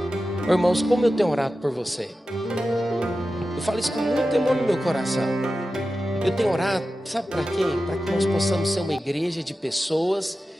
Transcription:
Already playing: cello F2, xiao F4, dizi G4
0.11 cello G2, pipa G3, dizi G4, xiao G4
0.37 pipa F3, xiao D4, dizi F4
0.42 cello D2, pipa D3, dizi D4
1.04 xiao F4
2.26 pipa G3, xiao G4, dizi G4
2.30 cello G2
2.45 cello A#2, dizi A#4
2.50 pipa C4
2.57 cello A#2, pipa A#3, xiao A#4, dizi A#4
2.90 xiao F4, dizi F4
2.98 dizi G4
3.02 cello F2, pipa F3, dizi F4, xiao F4
3.55 pipa D3
3.84 cello D3, pipa D4, xiao D4, dizi D5
3.93 dizi F5
3.98 pipa D4, dizi D5
4.16 pipa C4, xiao C5, dizi C5
4.21 dizi A#4
4.27 xiao C5, dizi C5
4.34 xiao D4, dizi D5
4.47 guzheng C3, cello C3, pipa C4, xiao C5, dizi C5
4.82 guzheng G3
5.14 guzheng C4
5.43 pipa F3, xiao F4, dizi F4
5.74 cello G2, guzheng G3, pipa G3, xiao G4, dizi G4
6.21 pipa A#3, dizi A#4
6.37 cello C3, pipa C4, dizi C5, xiao C5
7.26 xiao F4 G4
7.30 cello F2, pipa F3
7.34 dizi F4
7.47 pipa G3, dizi G4
7.54 xiao G4
7.59 cello F2, pipa F3, xiao F4
7.64 dizi F4
7.90 xiao G4
7.97 dizi G4
8.04 guzheng G3, pipa G3, dizi F4, xiao G4
8.09 cello G2, dizi G4
8.90 dizi G5

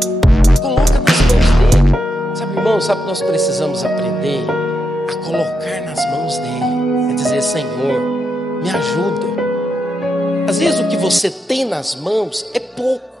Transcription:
Already playing: ambient pad D#3 F#3 A#3 F#4 D#5
0.02 closed hi-hat
0.23 wobble bass F1, kick
0.44 closed hi-hat
0.56 closed hi-hat
0.77 detuned saw bass D#1
0.87 closed hi-hat
1.08 snare, clap
1.20 detuned saw bass D#1
1.29 closed hi-hat
1.41 detuned saw bass D#1, snare
1.72 wobble bass F#1, closed hi-hat
1.93 ambient pad D#3 F#3 A#3 F#4 A#4, grand piano A#4
2.57 grand piano A#4
3.21 grand piano C#5
3.85 grand piano D#5
4.49 grand piano A#4
5.34 ambient pad G#3 B3 G#4 B4, grand piano D#5
5.98 grand piano F5
6.61 grand piano F#5
7.25 grand piano D#5
7.89 grand piano B4
8.74 ambient pad F3 C#4 G#4 C#5, grand piano A#4
9.38 grand piano B4
10.02 grand piano C#5
10.66 grand piano D#5

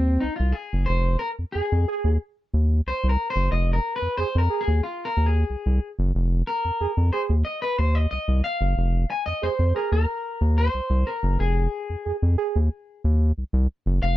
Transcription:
Already playing: analog synth bass D#2, clean electric guitar C4
0.20 analog synth bass C2, clean electric guitar D#4
0.36 analog synth bass C2, clean electric guitar F4
0.52 clean electric guitar G#4
0.73 analog synth bass F#1
0.86 analog synth bass F1, clean electric guitar C5
1.19 clean electric guitar A#4
1.39 analog synth bass F2
1.52 analog synth bass F2, clean electric guitar G#4, trombone G#4
1.72 analog synth bass F2
1.88 trombone G#4
2.04 analog synth bass D#2
2.54 analog synth bass D#2
2.87 analog synth bass C2, clean electric guitar C5
3.04 analog synth bass C2
3.09 clean electric guitar A#4
3.30 clean electric guitar C5
3.36 analog synth bass F#1
3.52 analog synth bass F1, clean electric guitar D#5
3.73 clean electric guitar A#4
3.96 clean electric guitar B4
4.02 analog synth bass F2
4.17 analog synth bass F2, trombone G#4, clean electric guitar C5
4.35 analog synth bass F2, clean electric guitar A#4
4.50 trombone G#4
4.61 clean electric guitar G#4
4.68 analog synth bass D#2
4.83 clean electric guitar F4
5.05 clean electric guitar A#4
5.17 analog synth bass D#2
5.26 clean electric guitar G#4
5.50 analog synth bass C2
5.66 analog synth bass C2
5.99 analog synth bass F#1
6.15 analog synth bass F1
6.47 clean electric guitar A#4
6.65 analog synth bass F2
6.81 analog synth bass F2, trombone G#4
6.97 analog synth bass F2
7.13 trombone G#4, clean electric guitar C5
7.30 analog synth bass D#2
7.45 clean electric guitar D#5
7.62 clean electric guitar B4
7.79 analog synth bass D#2, clean electric guitar C5
7.95 clean electric guitar D#5
8.11 analog synth bass C2, clean electric guitar D#5
8.28 analog synth bass C2
8.44 clean electric guitar F5
8.61 analog synth bass F#1
8.78 analog synth bass F1
9.10 clean electric guitar G#5
9.26 analog synth bass F2, clean electric guitar D#5
9.42 analog synth bass F2, trombone G#4, clean electric guitar C5
9.59 analog synth bass F2
9.75 trombone G#4, clean electric guitar A#4
9.92 analog synth bass D#2, clean electric guitar A#4
10.41 analog synth bass D#2
10.58 clean electric guitar C5
10.74 analog synth bass C2
10.90 analog synth bass C2
11.07 clean electric guitar A#4
11.23 analog synth bass F#1
11.40 analog synth bass F1, clean electric guitar G#4
11.90 analog synth bass F2
12.05 analog synth bass F2, trombone G#4
12.22 analog synth bass F2
12.38 trombone G#4
12.56 analog synth bass D#2
13.04 analog synth bass D#2
13.38 analog synth bass C2
13.53 analog synth bass C2
13.86 analog synth bass F#1
14.03 analog synth bass F1, clean electric guitar F5

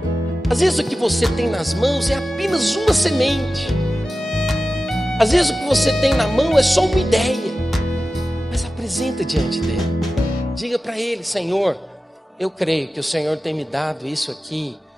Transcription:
0.02 fingered electric bass E2, felt piano G#3 E4, steel-string acoustic guitar G#3 B3 E4 G#4
0.06 felt piano B4
0.28 steel-string acoustic guitar B3 E4 G#4
0.45 fingered electric bass E2, steel-string acoustic guitar E3 G#3 B3 E4 G#4, violin B4, kick
0.85 tambourine
1.09 fingered electric bass E2, steel-string acoustic guitar B3 E4 G#4
1.25 steel-string acoustic guitar E3 G#3 B3 E4 G#4, violin C#5, kick, clap
1.51 steel-string acoustic guitar B3 E4 G#4
1.65 fingered electric bass E2, steel-string acoustic guitar G#3, violin C#5, tambourine
1.69 steel-string acoustic guitar B3 E4 G#4
2.07 kick
2.47 steel-string acoustic guitar G#3 B3 E4 G#4, tambourine
2.73 steel-string acoustic guitar B3 E4 G#4
2.87 fingered electric bass F#2, steel-string acoustic guitar E3 G#3 B3 E4 G#4, violin D#5, kick, clap
3.28 fingered electric bass F#1, steel-string acoustic guitar G#3 B3 E4 G#4, violin C#5, tambourine
3.53 steel-string acoustic guitar B3 E4 G#4
3.66 steel-string acoustic guitar G#2 D#3 F#3, felt piano G#3 F#4, violin B4, kick
3.70 fingered electric bass G#1, steel-string acoustic guitar B3 D#4 G#4, felt piano B4
4.06 violin D#5, tambourine
4.33 fingered electric bass G#1, steel-string acoustic guitar F#3 B3 D#4 G#4
4.50 steel-string acoustic guitar G#2 D#3 F#3 B3 D#4 G#4, kick, clap
4.74 steel-string acoustic guitar F#3 B3 D#4 G#4
4.89 fingered electric bass A#1, steel-string acoustic guitar F#3 B3 D#4 G#4, violin F#5, tambourine
5.30 violin F#5, kick
5.70 fingered electric bass G#1, steel-string acoustic guitar F#3 B3 D#4 G#4, felt piano G#3 F#4 A#4, violin D#5, tambourine
5.79 felt piano B4
6.11 fingered electric bass B1, steel-string acoustic guitar G#2 D#3 F#3 B3 D#4 G#4, kick, clap
6.51 fingered electric bass F#1, steel-string acoustic guitar F#3 B3 D#4 G#4, violin F#5, tambourine
6.76 steel-string acoustic guitar F#3 B3 D#4 G#4
6.91 fingered electric bass E1, steel-string acoustic guitar E3 G#3 B3 E4 G#4, felt piano G#3 E4, violin B4, kick
6.95 felt piano B4
7.34 tambourine
7.56 fingered electric bass E1, steel-string acoustic guitar B3 E4 G#4
7.73 steel-string acoustic guitar E3 G#3 B3 E4 G#4, kick, clap
7.96 steel-string acoustic guitar B3 E4 G#4
8.13 fingered electric bass E1, steel-string acoustic guitar G#3 B3 E4 G#4, tambourine
8.38 steel-string acoustic guitar B3 E4 G#4
8.55 kick
8.94 steel-string acoustic guitar G#3 B3 E4 G#4, tambourine
9.35 steel-string acoustic guitar E3 G#3 B3 E4 G#4, muted fingered electric bass stroke, kick, snare
9.61 fingered electric bass E1, snare
9.74 fingered electric bass E2, felt piano G#3 E4 B4, steel-string acoustic guitar G#3, snare
9.78 steel-string acoustic guitar B3 E4 G#4
10.01 steel-string acoustic guitar B3 E4 G#4, snare
10.16 fingered electric bass B1, steel-string acoustic guitar B2 D#3 F#3 C#4 D#4 B4, felt piano B3 D#4 C#5, kick, crash

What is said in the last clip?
Às vezes o que você tem nas mãos é apenas uma semente. Às vezes o que você tem na mão é só uma ideia. Mas apresenta diante dele. Diga para ele, Senhor, eu creio que o Senhor tem me dado isso aqui,